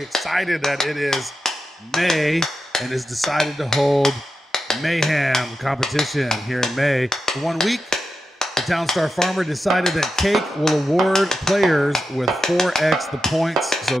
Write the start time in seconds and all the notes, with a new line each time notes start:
0.15 clap
0.64 clap
0.80 clap
1.13 clap
1.45 clap
1.94 clap
2.10 clap
2.42 clap
2.75 clap
3.24 clap
3.40 clap
3.73 clap
4.05 clap
4.54 clap
4.70 clap
5.02 clap
5.35 clap
5.83 clap
5.99 clap
6.31 clap
6.63 clap
7.12 clap
7.28 clap
7.61 clap
7.92 clap
8.41 clap
8.57 clap
8.89 clap
9.22 clap
9.70 clap
9.86 clap
10.03 clap
10.19 clap
10.35 clap
10.67 clap
10.99 clap
11.15 clap
11.31 clap
11.47 clap
11.63 clap
11.95 clap
12.28 clap
12.44 clap
12.60 clap
12.76 clap
12.92 clap
13.24 clap
13.56 clap
13.72 clap
13.88 clap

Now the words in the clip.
excited that it is May and has decided to hold mayhem competition here in May for one week. The Town Star farmer decided that Cake will award players with 4x the points, so